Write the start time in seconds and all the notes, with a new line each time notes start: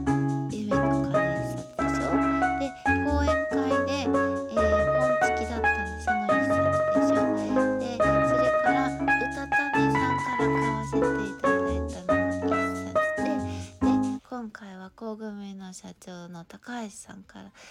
0.07 C#3 C#4 E4 G#4, shaker
0.29 shaker
0.49 G#1, shaker
0.61 shaker
0.71 C#2 C#4 E4 G#4 C#5, shaker
0.83 C#4 E4 G#4
0.93 shaker
1.04 C#3, shaker
1.14 C#2 C#4 E4 G#4 D#5, shaker
1.35 B1, shaker
1.57 shaker
1.68 shaker
1.78 C#2 C#4 E4 G#4 E5, shaker
1.87 E5, shaker
1.94 E5
2.00 E5, shaker
2.09 C#4 E4 G#4 E5
2.16 E5
2.21 E5, shaker
2.31 E5
2.42 F#5, shaker
2.64 shaker
2.85 F#2 C#4 F#4 A4 G#5, shaker
3.07 D#2, shaker
3.27 D#5, shaker
3.40 shaker
3.50 F#2 C#4 F#4 A4, shaker
3.61 shaker
3.71 C#5, shaker
3.93 shaker
4.05 C#4 F#4 A4
4.14 C#5, shaker
4.36 shaker
4.57 D#2 D#4 F#4 A4 D#5, shaker
4.64 D#5
4.72 D#5
4.79 C#2 D#5, shaker
4.87 D#5
4.95 D#5
5.01 D#5, shaker
5.09 D#5, shaker
5.21 D#2 D#4 F#4 A4 F#5, shaker
5.33 shaker
5.43 shaker
5.55 D#4 F#4 A4
5.64 G#5, shaker
5.86 shaker
6.07 F#5, shaker
6.29 G#1 C#4 D#4 G#4 D#5, shaker
6.40 shaker
6.50 F#1 D#5, shaker
6.58 D#5
6.63 D#5, shaker
6.72 D#5, shaker
6.80 D#5
6.84 D#5, shaker
6.94 G#1 C#4 D#4 G#4 D#5, shaker
7.02 D#5
7.10 D#5
7.15 G#1 C4 D#4 G#4 D#5, shaker
7.37 shaker
7.49 C4 D#4 G#4
7.56 C5, shaker
7.80 shaker
7.91 shaker
8.00 C#2 C#4 G#4 D#5, shaker
8.04 E4
8.08 D#5
8.15 D#5
8.22 B1 D#5, shaker
8.31 D#5
8.39 D#5
8.44 D#5, shaker
8.54 D#5, shaker
8.66 C#2 C#4 E4 G#4 F#5, shaker
8.88 shaker
8.99 C#4 E4 G#4
9.08 G#5, shaker
9.31 shaker
9.52 G#5, shaker
9.74 C#2 C#4 E4 A4 A5, shaker
9.95 F#1 B5, shaker
10.03 B5
10.10 B5
10.18 B5, shaker
10.26 B5
10.33 B5
10.39 C#2 C#4 E4 A4 B5, shaker
10.48 B5, shaker
10.55 B5
10.61 B5, shaker
10.83 shaker
10.93 C#4 E4 A4
11.02 B4, shaker
11.25 shaker
11.44 F#2 C#4 F#4 A4 C#5, shaker
11.67 D#2, shaker
11.89 shaker
11.99 shaker
12.09 F#2 C#4 F#4 G#4 D#5, shaker
12.21 shaker
12.31 shaker
12.42 C#4 F#4 A4
12.51 E5, shaker
12.75 shaker
12.96 D#5, shaker
13.17 G#2 C4 D#4 G#4, shaker
13.29 shaker
13.38 F#2, shaker
13.50 shaker
13.61 shaker
13.72 shaker
13.81 G#2 C4 D#4 G#4, shaker
13.93 shaker
14.03 shaker
14.15 shaker